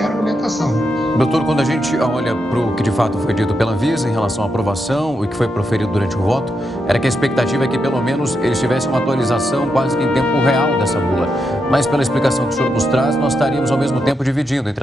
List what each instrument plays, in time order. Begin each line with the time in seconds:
Already playing: tuba G1, french horn A#3, trombone A#3, flugelhorn D4, trumpet D5
0.22 french horn D4, trumpet C5
0.59 trumpet A#4
0.70 tuba D#2, trombone A#3, french horn D#4, flugelhorn D#4, trumpet C5
1.19 trombone A#3, flugelhorn D#4, trumpet G5
1.66 french horn C4, trumpet F5
2.05 trumpet D#5
2.14 tuba F2, trombone A3, flugelhorn D#4, trumpet C5
2.63 tuba G2, trombone A#3, flugelhorn D4, french horn D4, trumpet G4
3.13 tuba F2, trombone C4, flugelhorn D#4, trumpet A4
3.65 tuba A#1, trombone A#3, french horn D4, flugelhorn D4, trumpet A#4
4.19 flugelhorn G4
4.47 flugelhorn F4
4.73 flugelhorn D4
4.99 flugelhorn A#3
5.22 tuba A#1, french horn A#3, flugelhorn D4, trumpet F4
5.71 trombone A#3, trumpet C5
6.21 trumpet A#4
6.60 trumpet A4
6.71 french horn G3, flugelhorn D#4, trumpet G4
7.70 trumpet A4
7.95 trumpet A#4
8.19 tuba A1, french horn F3, trombone C4, trumpet A4
8.69 trumpet D#5
8.93 trumpet C5
9.18 trombone F4, trumpet D5
9.54 trumpet C5
9.65 tuba A#1, trombone D4, trumpet A#4
10.14 trombone A#3
10.63 flugelhorn D4
10.88 trumpet A4
11.11 tuba G1, french horn A#3, trombone C4, trumpet G4
11.61 trombone A#3, trumpet D5
11.85 trumpet A#4
12.07 trombone D4, trumpet C5
12.45 trumpet A#4
12.57 tuba D#2, flugelhorn C4, trombone C4, trumpet C5
12.80 trumpet D#5
13.04 trombone A#3, trumpet G5
13.53 trombone A#3, trumpet F5
13.89 trumpet D#5
14.00 tuba F2, trombone A3, french horn A3, flugelhorn D#4, trumpet C5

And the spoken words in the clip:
é a argumentação. Doutor, quando a gente olha para o que de fato foi dito pela Anvisa em relação à aprovação e que foi proferido durante o voto, era que a expectativa é que pelo menos eles tivessem uma atualização quase que em tempo real dessa bula. Mas pela explicação que o senhor nos traz, nós estaríamos ao mesmo tempo dividindo entre